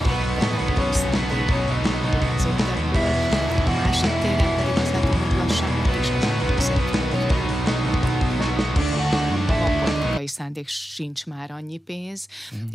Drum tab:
CC |----------------|----------------|x---------------|----------------|
HH |o-o-o-o-o-o-o-o-|o-o-o-o-o-o-o-o-|--o-o-o-o-o-o-o-|o-o-o-o-o-o-o-o-|
SD |----o-------o---|----o-------o---|----o-------o---|----o-------o---|
BD |o------oo-o-----|o------oo-o-----|o------oo-o-----|o------oo-o-----|

CC |----------------|----------------|x---------------|
HH |o-o-o-o-o-o-o-o-|o-o-o-o-o-o-----|----o---o---o---|
SD |----o-------o---|----o-------o-o-|----o-------o---|
BD |o------oo-o-----|o------oo-o-----|o-------o-o-----|